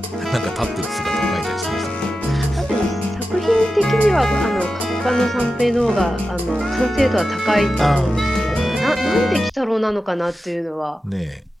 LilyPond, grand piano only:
<<
  \new Staff \with { instrumentName = "Grand piano" } { \time 4/4 \key fis \mixolydian \tempo 4 = 151 r1 | r2 r8 cis''8 fis''4 | r1 | r1 |
r1 | r1 | }
  \new Staff \with { instrumentName = "Grand piano" } { \time 4/4 \key fis \mixolydian r16 <gis ais e'>8. r8 <gis ais e'>4 r16 <gis ais e'>4 r16 | r16 <gis ais e'>8. r8 <gis ais e'>4 r16 <gis ais e'>4 r16 | r16 <gis ais e'>8. r8 <gis ais e'>4 r16 <gis ais cis'>4 r16 | r16 <gis ais e'>8. r8 <gis ais fis'>4 r16 <gis ais fis'>4 r16 |
r16 <a cis' dis'>8. r8 <a cis' dis'>4 r16 <a cis' dis'>4 r16 | r16 <ges a ees'>8. r8 <ges a b>4 r16 <ges a ees'>4 r16 | }
>>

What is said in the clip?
なんか立ってる姿を描いたりしてましたけどね。多分作品的には、あの、カッパの三平の方が、あの、完成度は高いと思うんですけれども、はいな、なんで鬼太郎なのかなっていうのは、ねえ。